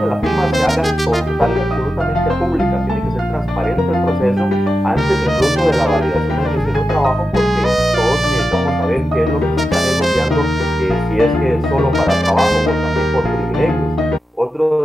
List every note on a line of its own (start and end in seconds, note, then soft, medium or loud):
0.00 0.17 G#2 medium
0.00 0.18 D#4 medium
0.00 0.18 D#5 medium
0.00 0.18 D#6 medium
0.23 0.64 D#2 medium
0.23 0.47 G#3 medium
0.23 0.51 G4 medium
0.23 0.48 G#4 medium
0.23 0.48 G#5 medium
0.52 0.77 C4 medium
0.52 0.77 C5 medium
0.52 0.67 C5 loud
0.52 0.77 C6 medium
0.67 1.35 D#2 medium
0.67 0.75 A#4 loud
0.82 1.06 G4 medium
0.82 0.90 G#4 medium
0.82 1.07 G5 medium
0.82 1.07 G6 medium
0.98 1.05 G4 medium
1.12 1.24 D#4 medium
1.12 1.20 F4 medium
1.12 1.24 D#5 medium
1.12 1.24 D#6 medium
1.27 1.39 G4 medium
1.27 1.97 G4 medium
1.27 1.39 G5 medium
1.27 1.39 G6 medium
1.40 1.82 A#1 medium
1.40 1.53 A#3 medium
1.40 1.53 A#4 medium
1.40 1.53 A#5 medium
1.55 1.68 G3 medium
1.55 1.68 G4 medium
1.55 1.68 G5 medium
1.71 1.95 D#4 medium
1.71 1.95 D#5 medium
1.71 1.95 D#6 medium
1.85 2.54 F1 medium
2.00 2.12 F4 medium
2.00 2.12 F5 medium
2.00 2.13 F6 medium
2.15 2.27 F3 medium
2.15 2.27 F4 medium
2.15 2.27 F5 medium
2.30 2.54 C4 medium
2.30 2.54 C5 medium
2.30 2.54 C6 medium
2.59 3.00 C2 medium
2.59 2.83 F3 medium
2.59 2.84 F4 medium
2.59 2.84 F5 medium
2.89 3.13 A3 medium
2.89 3.13 A4 medium
2.89 3.14 A5 medium
3.03 3.72 A#1 medium
3.18 3.43 F4 medium
3.18 3.43 F5 medium
3.18 3.43 F6 medium
3.48 3.60 D4 medium
3.48 3.60 D5 medium
3.48 3.61 D6 medium
3.63 3.75 F4 medium
3.63 3.75 F5 medium
3.63 3.76 F6 medium
3.77 4.19 F2 medium
3.77 3.90 A#3 medium
3.77 3.90 A#4 medium
3.77 3.90 A#5 medium
3.93 4.05 F3 medium
3.93 4.05 F4 medium
3.93 4.05 F5 medium
4.07 4.31 D4 medium
4.07 4.32 D5 medium
4.07 4.32 D6 medium
4.21 4.90 G2 medium
4.37 4.49 G4 medium
4.37 4.49 G5 medium
4.37 4.49 G6 medium
4.51 4.64 G3 medium
4.51 4.64 G4 medium
4.51 4.64 G5 medium
4.66 4.91 D4 medium
4.66 4.91 D5 medium
4.66 4.91 D6 medium
4.96 5.37 D2 medium
4.96 5.21 G3 medium
4.96 5.21 G4 medium
4.96 5.29 A#4 loud
4.96 5.21 G5 medium
5.26 5.50 A#3 medium
5.26 5.50 A#4 medium
5.26 5.41 D#5 medium
5.26 5.50 A#5 medium
5.40 6.09 D#2 medium
5.40 5.55 D5 loud
5.55 5.80 G4 medium
5.55 5.70 C5 medium
5.55 5.80 G5 medium
5.55 5.80 G6 medium
5.72 5.88 A#4 medium
5.86 5.98 D4 medium
5.86 6.01 G#4 medium
5.86 5.98 D5 medium
5.86 5.98 D6 medium
6.01 6.12 G4 medium
6.01 6.40 A#4 medium
6.01 6.13 G5 medium
6.01 6.13 G6 medium
6.14 6.56 D#2 medium
6.14 6.27 A#3 medium
6.14 6.27 A#4 medium
6.14 6.27 A#5 medium
6.30 6.42 G3 medium
6.30 6.42 G4 medium
6.30 6.42 G5 medium
6.38 6.49 C5 medium
6.45 6.69 D4 medium
6.45 6.58 A#4 medium
6.45 6.69 D5 medium
6.45 6.69 D6 medium
6.56 7.28 G#1 medium
6.56 6.67 G#4 medium
6.65 6.74 A#4 medium
6.74 6.86 G#4 medium
6.74 6.86 G#5 medium
6.74 6.87 G#6 medium
6.89 7.01 G#3 medium
6.89 7.01 G#4 medium
6.89 7.02 G#5 medium
7.04 7.28 D#4 medium
7.04 7.29 D#5 medium
7.04 7.29 D#6 medium
7.33 7.75 B1 loud
7.33 7.58 G#3 medium
7.33 7.58 G#4 medium
7.33 7.66 G#4 medium
7.33 7.59 G#5 medium
7.63 7.88 B3 medium
7.63 7.88 B4 medium
7.63 7.96 D#5 loud
7.63 7.88 B5 medium
7.78 8.47 A#1 loud
7.93 8.18 F4 medium
7.93 8.97 D5 loud
7.93 8.18 F5 medium
7.93 8.18 F6 medium
8.23 8.35 D4 medium
8.23 8.35 D5 medium
8.23 8.36 D6 medium
8.38 8.50 F4 medium
8.38 8.50 F5 medium
8.38 8.50 F6 medium
8.52 8.94 F2 medium
8.52 8.65 A#3 medium
8.52 8.65 A#4 medium
8.52 8.65 A#5 medium
8.67 8.79 F3 medium
8.67 8.79 F4 medium
8.67 8.80 F5 medium
8.82 9.06 D4 medium
8.82 9.06 D5 medium
8.82 9.07 D6 medium
8.97 9.66 D#2 medium
9.11 9.24 D#4 medium
9.11 9.24 D#5 medium
9.11 9.24 D#6 medium
9.26 9.38 D#3 medium
9.26 9.39 D#4 medium
9.26 9.39 D#5 medium
9.42 9.54 G3 medium
9.42 9.54 G4 medium
9.42 9.54 A#4 medium
9.57 9.69 D#3 medium
9.57 9.69 D#4 medium
9.57 9.64 A#4 medium
9.57 9.69 D#5 medium
9.71 10.13 F2 loud
9.71 9.95 G#3 medium
9.71 9.96 G#4 medium
9.71 9.96 C5 medium
9.71 9.99 D5 loud
10.00 10.25 G#3 medium
10.00 10.25 G#4 medium
10.00 10.25 C5 medium
10.00 10.29 C5 medium
10.15 10.84 D#2 medium
10.30 10.55 D#3 medium
10.30 10.55 D#4 medium
10.30 11.15 A#4 medium
10.30 10.55 D#5 medium
10.60 10.84 G3 medium
10.60 10.84 G4 medium
10.60 10.84 A#4 medium
10.89 11.17 A#1 medium
10.89 11.14 F3 medium
10.89 11.14 F4 medium
10.89 11.14 G#4 medium
11.19 11.32 D2 medium
11.19 11.31 D3 medium
11.19 11.31 D4 medium
11.19 11.31 D5 medium
11.33 12.02 D#2 medium
11.33 11.58 F3 medium
11.33 11.58 F4 medium
11.33 11.58 G#4 medium
11.63 11.75 D#3 medium
11.63 11.75 D#4 medium
11.63 11.76 D#5 medium
11.78 11.90 G3 medium
11.78 11.90 G4 medium
11.78 11.90 A#4 medium
11.93 12.05 D#3 medium
11.93 12.05 D#4 medium
11.93 12.07 A#4 medium
11.93 12.05 D#5 medium
12.07 12.48 F2 medium
12.07 12.32 G#3 medium
12.07 12.32 G#4 medium
12.07 12.32 C5 medium
12.07 12.22 D5 medium
12.23 12.29 D5 loud
12.37 12.61 G#3 medium
12.37 12.61 G#4 medium
12.37 12.61 C5 medium
12.37 12.64 C5 loud
12.51 13.19 D#2 medium
12.66 12.90 D#3 medium
12.66 12.90 D#4 medium
12.66 13.50 A#4 medium
12.66 12.90 D#5 medium
12.96 13.19 G3 medium
12.96 13.20 G4 medium
12.96 13.20 A#4 medium
13.24 13.65 A#1 medium
13.24 13.49 F3 medium
13.24 13.49 F4 medium
13.24 13.49 G#4 medium
13.54 13.66 D3 medium
13.54 13.66 D4 medium
13.54 13.66 D5 medium
13.68 14.19 D#2 medium
13.68 13.92 F3 medium
13.68 13.93 F4 medium
13.68 13.93 G#4 medium
13.97 14.09 D#3 medium
13.97 14.10 D#4 medium
13.97 14.10 D#5 medium
14.12 14.19 G3 medium
14.12 14.19 G4 medium
14.12 14.19 A#4 medium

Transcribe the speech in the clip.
de la firma se hagan total y absolutamente públicas. Tiene que ser transparente el proceso antes incluso de la validación del Ministerio de Trabajo porque todos necesitamos saber qué es lo que se está negociando, eh, si es que es solo para trabajo o también por privilegios. Otro